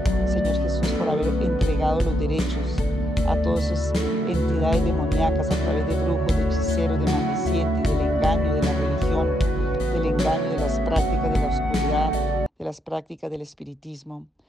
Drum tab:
HH |xxxxxxxx|xxxxxxxx|xxxxxxxx|xxxxxxxx|
SD |--o---o-|--o---o-|--o---o-|--o---o-|
BD |o---oo-o|o---oo--|o---oo-o|o---oo--|